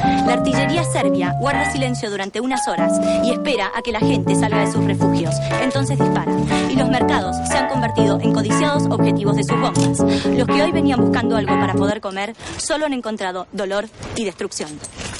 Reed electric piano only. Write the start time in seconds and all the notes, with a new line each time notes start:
0.02 F3 G3 C#4 G5
0.27 D#5
0.77 C5
1.02 F3 G3 C#4 C#5
1.27 F5
2.53 G#5
2.77 F#3 G#3 D4 E5
3.05 E5
3.30 D5
3.55 B4
4.01 E3 A3 C#4 A4
4.26 E3 A3 C#4 A4
4.51 E3 A3 C#4 A4
4.76 E3 A3 C#4 A4
5.00 E3 A3 C#4 A4
5.26 E5
5.51 C#5
5.76 A4
6.00 F#3 A3 D4 A4
6.26 F#3 A3 D4 A4
6.50 F#3 A3 D4 A4
6.76 F#3 A3 D4 A4 E5
7.00 F#3 A3 D4 A4 F#5
7.24 D5 F#5
7.50 E5 G#5
7.74 D5 A5
7.98 E3 A3 C#4 A4
8.24 E3 A3 C#4 A4
8.49 E3 A3 C#4 A4
8.74 E3 A3 C#4 A4
8.99 E3 A3 C#4 A4
9.25 E3 A3 C#4 A4
9.50 E3 A3 C#4 A4
9.75 E3 A3 C#4 A4
9.99 F#3 A3 C#4 G#4
10.24 F#3 A3 C#4 G#4
10.48 F#3 A3 C#4 G#4
10.73 F#3 A3 C#4 G#4
10.98 F#3 A3 C#4 G#4
11.23 F#3 A3 C#4 G#4
11.48 F#3 A3 C#4 G#4
11.73 F#3 A3 C#4 G#4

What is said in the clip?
La artillería serbia guarda silencio durante unas horas y espera a que la gente salga de sus refugios. Entonces dispara. Y los mercados se han convertido en codiciados objetivos de sus bombas. Los que hoy venían buscando algo para poder comer solo han encontrado dolor y destrucción.